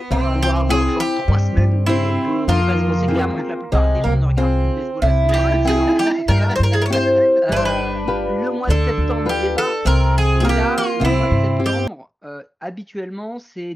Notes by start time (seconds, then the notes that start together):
0.11 C2 C3 C4
0.43 G4
0.69 C4 E4 G#4 G5
1.00 G4
1.28 G2 G3
1.57 G2
1.86 C4 E4 G4
2.47 F2 F3 A#3 F4
3.08 C4 F4 G#4
3.72 C2 C3 G#3
4.04 C2 A#3
4.37 C4 F4 G#4
5.02 C2 C3 E4
5.29 G#4
5.34 G4
5.65 C4 E4 G#4 G5
5.99 G4
6.28 G2 G3 A#4
6.56 G2 C5
6.63 A#4
6.73 G#4
6.82 A#4
6.86 C#5
6.90 C4 E4 G4 C5
7.49 G1 G3 D4 B4
7.57 C5
7.65 B4
8.07 F4 G4 B4
8.68 D2 D3 D4 A4
8.98 D2
9.26 F4 G4 B4
9.58 A4
9.85 C2 C3 C4 A#4
10.18 G#4
10.40 C4 F4 G4 G#4
10.45 A#3
10.49 G4
10.78 F4
11.00 C2 C3 C4
11.05 E4
11.31 G2
11.59 C4 E4 G4
11.66 G4